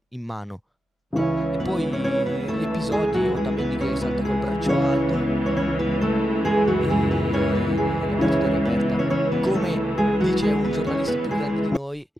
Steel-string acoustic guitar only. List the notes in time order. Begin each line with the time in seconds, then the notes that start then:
1.16 C#4 C#5
1.60 B3 B4
1.93 C#4 C#5
2.04 C#4 C#5
2.26 B3 B4
2.48 A3 A4
2.92 G#3 G#4
3.14 F#3 F#4
3.37 G#3 G#4
3.58 B3 B4
3.81 C#4 C#5
4.02 B3 B4
4.25 G#3 G#4
4.69 C#4 C#5
5.13 B3 B4
5.46 C#4 C#5
5.57 C#4 C#5
5.79 B3 B4
6.01 A3 A4
6.45 G#3 G#4
6.67 F#3 F#4
6.90 G#3 G#4
7.11 B3 B4
7.33 C#4 C#5
7.55 B3 B4
7.78 G#3 G#4
8.22 C#4 C#5
8.66 B3 B4
8.99 C#4 C#5
9.10 C#4 C#5
9.32 B3 B4
9.54 A3 A4
9.98 G#3 G#4
10.20 F#3 F#4
10.42 G#3 G#4
10.64 B3 B4
10.87 C#4 C#5
11.08 B3 B4
11.31 G#3 G#4